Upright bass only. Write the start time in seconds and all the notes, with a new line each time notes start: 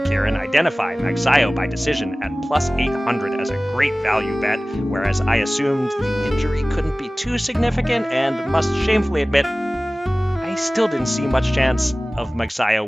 0.05 F#1
0.99 A#1
2.24 D#2
2.55 F1
3.50 G1
4.74 C2
5.05 F#1
5.99 G#1
6.30 F1
7.24 A1
7.55 E1
8.48 F#1
8.81 C#2
9.74 C#2
10.06 F#1
10.99 A1
11.31 B1
12.12 A1
12.24 D#2